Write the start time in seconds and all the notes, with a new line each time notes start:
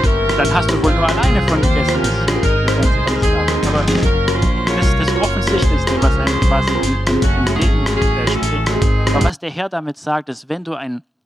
Already playing: A#3
0.04 G1 G2 E3 C#4 E4 G4 A#4, kick, closed hi-hat
0.29 C#4 E4 G4 A#4, cross-stick, closed hi-hat
0.37 C#4 E4 G4 A#4
0.44 A1, closed hi-hat
0.69 C#4 E4 G4 C5, cross-stick, closed hi-hat
0.76 C#4 E4 G4 C#5
0.83 G#1 G#2 F3 C4 C#4 F4 G#4 C5, kick, closed hi-hat
1.09 C#4 F4 G#4 C5, cross-stick, closed hi-hat
1.17 C#4 F4 G#4 C5
1.23 C2 C4 F4 G#4, kick, closed hi-hat
1.48 C#4 F4 G#4 A#4, cross-stick, closed hi-hat
1.56 C#4 F4 G#4 A#4 C5
1.63 D#2 D#3 F4 G4 C5, kick, closed hi-hat
1.88 C#4 F4 G4 C5, cross-stick, closed hi-hat
1.95 C#4 F4 G4 A#4 C5
2.03 A1, closed hi-hat
2.28 C#4 F4 G4 G#4 D#5, cross-stick, closed hi-hat
2.35 C#4 F4 G4 A#4
2.43 G#1 G#2 D#3 G#3 D#4 G#4 A#4, kick, closed hi-hat
2.68 C4 D#4 G#4 C5, cross-stick, closed hi-hat
2.75 C4 D#4 G#4 A#4
2.83 C2 D#4 G#4 C5, kick, closed hi-hat
3.07 C4 D#4 G#4 C5, cross-stick, closed hi-hat
3.15 C4 D#4 G#4 A#4 C5
3.22 D#2 C4 D#4 G#4, kick, closed hi-hat
3.48 C4 D#4 G#4 A#4, cross-stick, closed hi-hat
3.55 C4 D#4 G#4 A#4
3.63 G1, snare, closed hi-hat
3.75 snare
3.88 C4 D#4 G#4 D#5, snare, closed hi-hat
3.95 C4 D#4 G#4 D#5, snare
4.02 F#1 F#3 A#3 C#4 F4 A#4, kick, closed hi-hat
4.28 C#4 F4 F#4 A#4, cross-stick, closed hi-hat
4.35 C#4 F4 F#4 A#4 C5
4.42 A#1, kick, closed hi-hat
4.67 C#4 F4 F#4 G#4 A#4 C#5, cross-stick, closed hi-hat
4.75 C#4 F4 F#4 A#4
4.82 C2, kick, closed hi-hat
5.08 C#4 F4 F#4 A#4, cross-stick, closed hi-hat
5.15 C#4 F4 F#4 A#4 C#5
5.23 F#1, closed hi-hat
5.47 C#4 F4 F#4 G#4, cross-stick, closed hi-hat
5.55 C#4 F4 F#4 C5
5.62 F1 F3 G#4 C5, kick, closed hi-hat
5.87 C4 C#4 F4 G#4, cross-stick, closed hi-hat
5.95 C4 C#4 F4 A#4
6.02 C#2, kick, closed hi-hat
6.27 C4 C#4 F4 G#4 C5, cross-stick, closed hi-hat
6.35 C4 C#4 F4 G#4
6.42 C2, kick, closed hi-hat
6.67 C4 C#4 F4 G#4, cross-stick, closed hi-hat
6.75 C4 C#4 F4 A#4
6.83 G1, closed hi-hat
7.07 C4 C#4 F4 G#4, cross-stick, closed hi-hat
7.16 C4 C#4 F4 G#4
7.22 F#1 F#3 A3 C#4 F#4, kick, closed hi-hat
7.47 A3 C#4 F#4 G#4, cross-stick, closed hi-hat
7.56 A3 C#4 F#4 G#4
7.62 G#1, kick, closed hi-hat
7.86 A3 C#4 F#4 G#4, cross-stick, closed hi-hat
7.96 A3 C#4 F#4 G#4
8.02 A1, kick, closed hi-hat
8.27 A3 C#4 F#4 G#4, cross-stick, closed hi-hat
8.35 A3 C#4 F#4 A4
8.42 A1, closed hi-hat
8.66 A3 C4 C#4 D#4 F#4 G#4 A4, cross-stick, closed hi-hat
8.75 A3 C#4 F#4 G#4
8.82 G#1 G#2 D#3 G#3 C4, kick, closed hi-hat
9.07 G#3 C4 D#4 G#4, cross-stick, closed hi-hat
9.15 G#3 C4 D#4 F#4
9.21 A#1, kick, closed hi-hat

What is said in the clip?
dann hast du wohl nur alleine von gegessen, muss ich dir ganz ehrlich sagen. Aber das ist das Offensichtlichste, was einem quasi entgegenspringt. Aber was der Herr damit sagt, ist, wenn du ein,